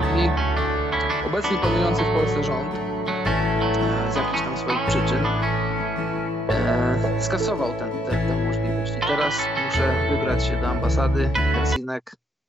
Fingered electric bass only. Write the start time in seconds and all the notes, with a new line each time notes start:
0.02 D2
1.63 A1
3.25 A1
4.87 A1
6.50 A1
8.11 A1
9.74 E1
10.30 B1
10.83 C#2
11.37 D2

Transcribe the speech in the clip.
I obecnie panujący w Polsce rząd e, z jakichś tam swoich przyczyn e, skasował ten, te, tę możliwość. I teraz muszę wybrać się do ambasady Helsinek,